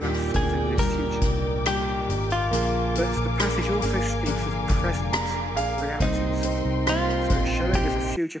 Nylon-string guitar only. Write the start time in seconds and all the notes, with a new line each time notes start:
Already playing: G3 A#3 D4 G4
0.36 A#3 D4
0.78 G3 A#3 D4 G4
1.64 G3 A#3 D4 G4
2.09 A#3 D4 G4
2.52 A#2 D3 F3 A#3 D4 G#4
3.39 F3 A#3 D4 G#4
3.82 F3 A#3 D4 G#4
4.26 A#2 D3 F3 A#3 D4 G#4
5.13 F3 A#3 D4 G#4
5.56 F3 A#3 D4 G#4
6.00 C3 G3 A#3 D#4 G4
6.87 G3 A#3 D#4 G4
7.30 A#3 D#4 G4
7.74 C3 A#3 D#4